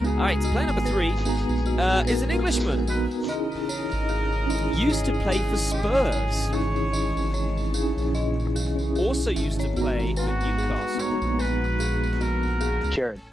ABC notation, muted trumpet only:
X:1
M:4/4
L:1/8
Q:"Swing 16ths" 1/4=74
K:G#m
V:1 name="Muted trumpet"
G6 z B | A4 G2 G2 | c3 z4 z | z F2 c B2 A2 |]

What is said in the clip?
All right, player number three uh, is an Englishman. Used to play for Spurs. Also used to play for Newcastle. Jared.